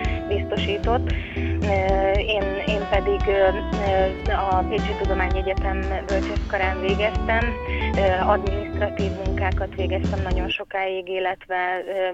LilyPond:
<<
  \new Staff \with { instrumentName = "Clean electric guitar" } { \time 4/4 \key e \minor \tempo 4 = 114 e'4. r2 r8 | r8 d'8. fis'8. fis'16 e'8. fis'16 a'8. | g'16 fis'8. g'16 a'16 g'2 r8 | r8 d'8 fis'16 fis'8. b'8. a'16 g'16 fis'8. |
e'4. r2 r8 | }
  \new Staff \with { instrumentName = "FM electric piano" } { \time 4/4 \key e \minor r8 <b e' g'>8 r8 <b e' g'>8 r8 <b e' g'>8 r8 <b e' g'>8 | r8 <b d' fis'>8 r8 <b d' fis'>8 r8 <b d' fis'>8 r8 <b d' fis'>8 | r8 <g c' e'>8 r8 <g c' e'>8 r8 <g c' e'>8 r8 <g c' e'>8 | r8 <a d' fis'>8 r8 <a d' a'>8 r8 <a d' fis'>8 r8 <a d' fis'>8 |
r8 <b e' g'>8 r8 <b e' g'>8 r8 <b e' g'>8 r8 <b e' a'>8 | }
  \new Staff \with { instrumentName = "Analog synth bass" } { \clef bass \time 4/4 \key e \minor e,16 r16 e,16 r16 e,16 r16 e,16 e,16 e,16 r16 e,16 e,16 e,16 r16 a,,16 r16 | b,,16 r16 b,,16 r16 b,,16 r16 b,,16 b,,16 b,,16 r16 b,,16 b,,16 b,,16 r16 b,,16 r16 | c,16 r16 c,16 r16 c,16 r16 c,16 c,16 c,16 r16 c,16 c,16 c,16 r16 c,16 r16 | d,16 r16 d,16 r16 d,16 r16 d,16 d,16 d,16 r16 d,16 d,16 d,16 r16 d,16 r16 |
e,16 r16 e,16 r16 e,16 r16 e,16 e,16 e,16 r16 e,16 e,16 e,16 r16 a,,16 r16 | }
  \new DrumStaff \with { instrumentName = "Drums" } \drummode { \time 4/4 bd4 sn8 bd8 bd4 sn16 toml16 bd8 | bd4 sn8 bd8 bd4 sn16 toml8. | bd8 toml8 sn8 bd8 bd8 bd8 hc8 hc16 hc16 | <cymc bd>4 sn8 bd8 bd4 sn16 toml8. |
bd4 sn8 bd8 bd4 sn16 toml16 bd8 | }
>>